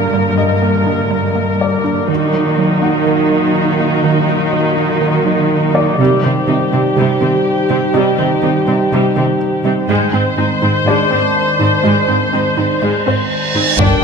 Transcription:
0.00 2.05 G2 soft
0.00 2.05 D3 soft
0.00 2.05 G3 medium
0.00 2.05 A#3 medium
0.00 2.05 A#4 soft
0.00 2.05 A#4 medium
0.00 0.34 D5 soft
0.13 0.28 G3 medium
0.38 0.52 A#3 medium
0.38 1.80 D#5 soft
0.62 0.77 A#3 soft
0.87 1.01 D4 soft
1.11 1.25 G3 medium
1.35 1.50 A#3 soft
1.61 3.03 D5 soft
1.84 1.99 D4 soft
2.08 2.23 D#3 medium
2.08 5.95 D#3 soft
2.08 5.99 F#3 medium
2.08 5.95 A#3 medium
2.08 5.95 D#4 soft
2.08 5.98 D#4 medium
2.08 5.95 F#4 soft
2.08 5.95 A#4 medium
2.33 2.48 F#3 soft
2.58 2.73 F#3 medium
2.82 2.97 A#3 soft
2.82 4.24 F#5 soft
3.06 3.21 D#3 medium
3.31 3.46 F#3 soft
3.80 3.94 A#3 soft
4.04 4.19 D#3 medium
4.28 4.43 F#3 soft
4.53 4.68 F#3 soft
4.77 4.92 A#3 soft
5.01 5.16 D#3 medium
5.26 5.41 F#3 soft
5.74 5.89 A#3 soft
5.74 7.17 D5 soft
5.99 6.07 C3 soft
5.99 6.13 C3 medium
5.99 9.89 G3 medium
5.99 6.22 G3 medium
5.99 9.90 D#4 medium
5.99 9.85 G4 soft
5.99 9.88 C5 medium
5.99 9.86 G5 medium
6.23 6.32 C3 soft
6.23 6.38 D#3 soft
6.23 6.32 C4 soft
6.48 6.56 C3 soft
6.48 6.62 D#3 soft
6.48 6.56 D#4 soft
6.72 6.81 C3 soft
6.72 6.86 G3 soft
6.72 6.81 C4 soft
6.96 7.11 C3 medium
6.96 7.05 C3 medium
6.96 7.20 G3 soft
7.21 7.29 C3 soft
7.21 7.36 D#3 medium
7.21 7.30 C4 soft
7.70 7.78 C3 soft
7.70 7.85 G3 soft
7.70 7.78 C4 soft
7.94 8.09 C3 medium
7.94 8.02 C3 medium
7.94 8.17 G3 medium
7.94 9.37 D#4 soft
7.94 9.36 D#5 soft
8.18 8.26 C3 soft
8.18 8.33 D#3 medium
8.18 8.26 C4 soft
8.43 8.51 C3 soft
8.43 8.58 D#3 soft
8.43 8.51 D#4 soft
8.67 8.75 C3 soft
8.67 8.82 G3 soft
8.67 8.75 C4 soft
8.92 9.00 C3 medium
8.92 9.07 C3 medium
8.92 9.15 G3 medium
9.16 9.24 C3 soft
9.16 9.31 D#3 medium
9.16 9.24 C4 soft
9.65 9.73 C3 soft
9.65 9.80 G3 soft
9.65 9.73 C4 soft
9.89 9.97 G#2 soft
9.89 13.76 D#3 medium
9.89 10.04 G#3 medium
9.89 13.80 G#3 medium
9.89 10.12 G#3 medium
9.89 13.75 C5 medium
9.89 13.60 C5 medium
10.13 10.22 G#2 soft
10.13 10.28 C4 medium
10.13 10.22 C4 soft
10.38 10.46 G#2 soft
10.38 10.53 C4 medium
10.38 10.47 D#4 soft
10.62 10.71 G#2 soft
10.62 10.71 C4 soft
10.62 10.77 D#4 soft
10.86 10.95 G#2 medium
10.86 11.01 G#3 medium
10.86 11.10 G#3 medium
10.86 12.30 D4 soft
10.86 12.30 D5 soft
11.11 11.19 G#2 soft
11.11 11.25 C4 medium
11.11 11.20 C4 soft
11.59 11.68 G#2 soft
11.59 11.69 C4 soft
11.59 11.74 D#4 soft
11.83 11.92 G#2 soft
11.83 11.98 G#3 medium
11.83 12.07 G#3 soft
11.83 reverse cymbal soft
12.08 12.17 G#2 soft
12.08 12.23 C4 soft
12.08 12.17 C4 soft
12.33 12.41 G#2 soft
12.33 12.48 C4 soft
12.33 12.41 D#4 soft
12.57 12.66 G#2 soft
12.57 12.66 C4 soft
12.57 12.72 D#4 medium
12.82 12.90 G#2 soft
12.82 12.96 G#3 medium
12.82 13.05 G#3 soft
13.06 13.15 G#2 soft
13.06 13.21 C4 soft
13.06 13.15 C4 soft
13.06 13.76 C5 soft
13.55 13.63 G#2 soft
13.55 13.64 C4 soft
13.55 13.70 D#4 soft
13.79 13.87 G1 medium
13.79 13.87 G2 soft
13.79 13.95 G2 medium
13.79 14.04 D3 soft
13.79 14.04 D3 medium
13.79 13.94 G3 medium
13.79 14.04 A#3 medium
13.79 14.02 D4 medium
13.79 14.03 D4 medium
13.79 14.04 G4 medium
13.79 14.04 A#4 soft
13.79 14.04 D5 soft
13.79 14.04 G5 soft
13.79 14.04 G5 medium
13.79 taiko medium
13.79 impact soft

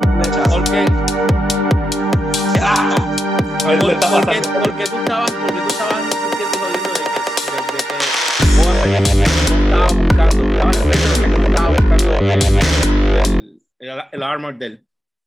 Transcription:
0.00 8.38 G3 medium
0.00 8.38 D4 medium
0.00 8.38 A#4 medium
0.00 1.70 F#5 medium
0.00 kick loud
0.24 closed hi-hat medium
0.45 kick medium
0.66 closed hi-hat medium
0.87 kick loud
1.08 closed hi-hat medium
1.29 kick loud
1.50 closed hi-hat medium
1.71 5.05 G5 medium
1.71 kick loud
1.92 closed hi-hat medium
2.13 kick loud
2.34 open hi-hat medium
2.55 kick loud
2.76 closed hi-hat medium
2.97 kick loud
3.18 closed hi-hat medium
3.39 kick loud
3.60 closed hi-hat medium
3.81 kick loud
4.02 open hi-hat loud
4.23 kick loud
4.44 closed hi-hat medium
4.65 kick loud
4.86 closed hi-hat medium
5.07 8.41 A#5 medium
5.07 kick loud
5.28 kick loud
5.28 closed hi-hat medium
5.49 kick loud
5.70 kick loud
5.70 open hi-hat loud
5.91 kick loud
6.11 kick loud
6.11 closed hi-hat medium
6.32 kick loud
6.53 kick loud
6.53 closed hi-hat medium
6.74 kick loud
6.85 kick medium
6.95 kick loud
6.95 closed hi-hat medium
7.06 kick medium
7.16 kick loud
7.27 kick medium
7.37 kick loud
7.37 open hi-hat loud
7.48 kick medium
7.58 kick loud
7.69 kick loud
7.79 kick loud
7.79 closed hi-hat medium
7.90 kick loud
8.00 snare medium
8.14 snare medium
8.28 snare loud
8.42 8.83 G1 loud
8.42 kick loud
8.42 cross-stick medium
8.42 crash loud
8.63 closed hi-hat medium
8.84 9.25 G2 loud
9.05 kick medium
9.05 open hi-hat medium
9.26 9.46 D2 loud
9.26 snare loud
9.26 clap loud
9.47 9.90 G1 medium
9.47 cross-stick medium
9.47 closed hi-hat medium
9.89 10.08 F#1 medium
9.89 closed hi-hat medium
10.10 10.40 G1 loud
10.10 kick loud
10.10 cross-stick medium
10.31 closed hi-hat medium
10.42 10.82 G1 loud
10.73 cross-stick medium
10.73 open hi-hat medium
10.84 11.24 D2 loud
10.94 snare loud
10.94 clap medium
11.05 cross-stick medium
11.15 closed hi-hat medium
11.26 11.66 G1 loud
11.57 cross-stick medium
11.57 closed hi-hat medium
11.68 11.76 D2 medium
11.78 12.18 G1 loud
11.78 kick loud
11.78 cross-stick medium
11.99 closed hi-hat medium
12.20 12.60 G2 loud
12.41 kick medium
12.41 open hi-hat medium
12.62 12.81 D2 loud
12.62 snare loud
12.62 clap loud
12.83 13.26 G1 loud
12.83 cross-stick medium
12.83 closed hi-hat medium
13.25 13.40 F#1 loud
13.25 closed hi-hat medium

